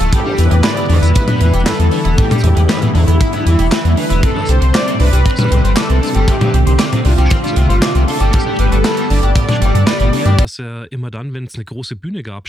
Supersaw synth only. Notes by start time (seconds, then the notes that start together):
Already playing: A4
0.13 G4
0.39 B4
0.64 D5
0.90 B4
1.67 A4
2.18 G4
2.96 E4
3.98 B4
4.23 A4
4.49 C5
4.74 D5
5.00 B4
5.77 A4
6.28 G4
7.05 F4
8.07 A4
8.33 G4
8.59 B4
8.71 A4
9.10 D5